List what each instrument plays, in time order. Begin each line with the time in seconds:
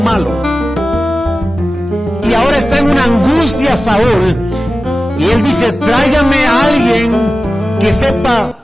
Already playing: grand piano G3 G4, tenor saxophone B3
0.11 upright bass C2, high conga
0.27 grand piano E3 E4, tenor saxophone C4
0.44 tenor saxophone D4, high conga
0.60 grand piano A#3 A#4, high conga
0.76 grand piano G3 G4, tenor saxophone E4, high conga
0.93 upright bass E2, grand piano A#3 A#4, high conga
1.09 high conga
1.25 upright bass E2, grand piano G3 G4, high conga
1.41 upright bass F2, high conga
1.58 grand piano F3 F4, high conga
1.74 grand piano F3 F4, high conga
1.90 tenor saxophone G#3, grand piano G#3 G#4, high conga
2.06 tenor saxophone G3, high conga
2.22 upright bass C2, grand piano F3 F4, tenor saxophone G#3, high conga
2.40 high conga
2.55 grand piano G#3 G#4, tenor saxophone A#3, high conga
2.72 upright bass F2, high conga
2.87 grand piano F3 F4, tenor saxophone A#3, high conga
3.03 tenor saxophone C4, high conga
3.21 grand piano C4 C5, high conga
3.36 tenor saxophone A3, grand piano A3 A4, high conga
3.53 upright bass C2, grand piano C4 C5, high conga
3.69 high conga
3.86 upright bass B1, grand piano A3 A4
3.91 high conga
4.02 upright bass A#1, low conga
4.13 low conga
4.19 grand piano F3 F4
4.24 low conga
4.35 grand piano F3 F4, high conga
4.51 grand piano A3 A4, tenor saxophone C4, high conga
4.67 tenor saxophone A#3, high conga
4.83 upright bass F2, grand piano F3 F4, tenor saxophone C4, high conga
5.00 high conga
5.10 tenor saxophone C#4
5.16 grand piano A3 A4, tenor saxophone D4, high conga
5.32 upright bass G2, high conga
5.49 grand piano F3 F4, tenor saxophone E4
5.65 high conga
5.81 grand piano D4 D5, tenor saxophone D4, high conga
5.98 grand piano B3 B4, tenor saxophone C4, high conga
6.13 upright bass D2, grand piano D4 D5, tenor saxophone D4, high conga
6.30 high conga
6.46 upright bass D2, grand piano B3 B4, tenor saxophone E4, high conga
6.62 upright bass C2, high conga
6.79 grand piano E3 E4, tenor saxophone F4, high conga
6.95 grand piano E3 E4, high conga
7.11 grand piano G3 G4, tenor saxophone A3, high conga
7.28 high conga
7.44 upright bass G2, grand piano E3 E4, tenor saxophone G3, high conga
7.60 tenor saxophone A3, high conga
7.76 grand piano G3 G4, high conga
7.93 upright bass D2, high conga
8.09 grand piano F3 F4, high conga
8.26 tenor saxophone B3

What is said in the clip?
malo. Y ahora está en una angustia Saúl. Y él dice, tráigame a alguien que sepa